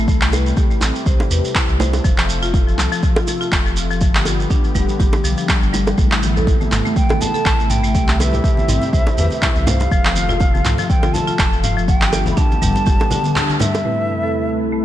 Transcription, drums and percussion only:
0.08 kick, shekere
0.21 clap, shekere
0.33 high bongo, shekere
0.46 shekere
0.57 kick, shekere
0.71 shekere
0.81 clap, low bongo, shekere
0.95 shekere
1.06 kick, shekere
1.20 high bongo, shekere
1.31 shekere
1.45 shekere
1.55 kick, clap, shekere
1.69 shekere
1.80 low bongo, shekere
1.93 high bongo, shekere
2.05 kick, shekere
2.18 clap, shekere
2.29 shekere
2.43 shekere
2.54 kick, low bongo, shekere
2.68 shekere
2.78 clap, low bongo, shekere
2.92 shekere
3.03 kick, shekere
3.16 high bongo, shekere
3.27 low bongo, shekere
3.41 shekere
3.52 kick, clap, shekere
3.66 shekere
3.77 shekere
3.91 shekere
4.01 kick, shekere
4.15 clap, shekere
4.25 high bongo, shekere
4.40 shekere
4.50 kick, shekere
4.64 shekere
4.75 kick, low bongo, shekere
4.89 shekere
5.00 kick, low bongo, shekere
5.13 high bongo, shekere
5.24 shekere
5.38 shekere
5.49 kick, clap, shekere
5.62 shekere
5.74 low bongo, shekere
5.87 high bongo, shekere
5.98 kick, shekere
6.11 clap, muted conga, shekere
6.22 high conga, shekere
6.37 low conga, shekere
6.47 kick, low bongo, muted conga, shekere
6.61 high conga, shekere
6.72 clap, mid tom, low bongo, shekere
6.85 muted conga, shekere
6.96 kick, shekere
7.09 high bongo, high conga, shekere
7.21 low bongo, high conga, low conga, shekere
7.35 muted conga, shekere
7.46 kick, clap, shekere
7.60 shekere
7.70 mid tom, muted conga, shekere
7.84 shekere
7.95 kick, shekere
8.08 clap, muted conga, shekere
8.20 high bongo, high conga, shekere
8.33 low conga, shekere
8.44 kick, muted conga, shekere
8.57 high conga, shekere
8.68 mid tom, low bongo, shekere
8.82 muted conga, shekere
8.93 kick, shekere
9.07 high bongo, shekere
9.18 high conga, low conga, shekere
9.30 muted conga, high conga, shekere
9.42 kick, clap, low conga, shekere
9.55 high conga, shekere
9.67 mid tom, low bongo, muted conga, low conga, shekere
9.80 high bongo, shekere
9.91 kick, shekere
10.04 clap, muted conga, shekere
10.16 high conga, shekere
10.29 low conga, shekere
10.40 kick, low bongo, muted conga, shekere
10.55 high conga, shekere
10.65 clap, mid tom, low bongo, shekere
10.78 muted conga, shekere
10.90 kick, shekere
11.03 high bongo, high conga, shekere
11.14 low bongo, high conga, low conga, shekere
11.27 muted conga, shekere
11.39 kick, clap, shekere
11.53 shekere
11.64 mid tom, muted conga, shekere
11.78 shekere
11.88 kick, shekere
12.01 clap, muted conga, shekere
12.12 high bongo, high conga, shekere
12.26 low conga, shekere
12.37 kick, low bongo, muted conga, shekere
12.51 high conga, shekere
12.62 kick, mid tom, low bongo, shekere
12.76 muted conga, shekere
12.86 kick, low bongo, shekere
13.00 high bongo, shekere
13.11 low bongo, high conga, low conga, shekere
13.24 muted conga, high conga, shekere
13.36 clap, low conga, shekere
13.50 high conga, shekere
13.59 mid tom, low bongo, muted conga, low conga, shekere
13.75 high bongo, shekere

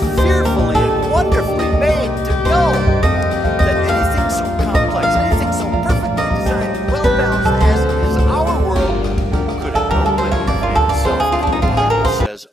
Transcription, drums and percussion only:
0.02 kick, cross-stick, closed hi-hat
0.18 kick, closed hi-hat
0.45 cross-stick, closed hi-hat
0.59 kick, closed hi-hat
0.75 kick, cross-stick, closed hi-hat
0.90 closed hi-hat
1.02 cross-stick, closed hi-hat
1.16 kick
1.31 kick, cross-stick, closed hi-hat
1.60 cross-stick, closed hi-hat
1.73 kick
1.89 kick, closed hi-hat
2.03 cross-stick
2.17 closed hi-hat
2.30 kick, cross-stick, closed hi-hat
2.46 kick, closed hi-hat
2.74 cross-stick, closed hi-hat
2.87 kick
3.03 kick, cross-stick, closed hi-hat
3.31 cross-stick, closed hi-hat
3.45 kick, closed hi-hat
3.60 kick, cross-stick, closed hi-hat
3.75 closed hi-hat
3.88 cross-stick, closed hi-hat
4.02 kick
4.17 kick, closed hi-hat
4.32 cross-stick, closed hi-hat
4.45 closed hi-hat
4.59 kick, cross-stick, closed hi-hat
4.75 kick, closed hi-hat
5.02 cross-stick, closed hi-hat
5.16 kick, closed hi-hat
5.32 kick, cross-stick, closed hi-hat
5.47 closed hi-hat
5.60 cross-stick, closed hi-hat
5.73 kick
5.89 kick, cross-stick, closed hi-hat
6.17 cross-stick, closed hi-hat
6.31 kick
6.46 kick, closed hi-hat
6.61 cross-stick
6.74 closed hi-hat
6.88 kick, cross-stick, closed hi-hat
7.04 kick, closed hi-hat
7.32 cross-stick, closed hi-hat
7.45 kick
7.61 kick, cross-stick, closed hi-hat
7.89 cross-stick, closed hi-hat
8.03 kick, closed hi-hat
8.18 kick, cross-stick, closed hi-hat
8.33 closed hi-hat
8.47 cross-stick, closed hi-hat
8.60 kick
8.76 kick, cross-stick, crash
9.04 cross-stick, ride
9.18 kick, ride
9.33 kick, cross-stick, ride
9.49 cross-stick
9.62 ride
9.75 kick, cross-stick, ride
9.91 kick, ride
10.06 cross-stick
10.19 ride
10.32 kick, cross-stick, ride
10.48 kick, cross-stick, ride
10.77 ride
10.90 kick, ride
11.05 kick, cross-stick, ride
11.33 cross-stick, ride
11.47 kick, ride
11.63 kick, cross-stick, ride
11.78 cross-stick
11.91 ride
12.05 kick, cross-stick, ride
12.20 kick, ride

